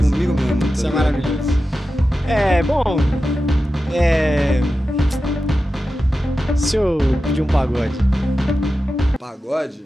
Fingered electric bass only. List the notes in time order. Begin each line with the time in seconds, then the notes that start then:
0.00 C2
0.99 G1
1.23 G1
1.98 F1
2.99 D2
3.22 D2
3.99 C2
4.99 G1
5.23 G1
5.99 F1
7.00 D2
7.24 D2
8.00 C2
8.99 G1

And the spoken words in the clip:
comigo mesmo tá Isso é ligado? maravilhoso. É, bom. É. Se eu pedir um pagode. Pagode?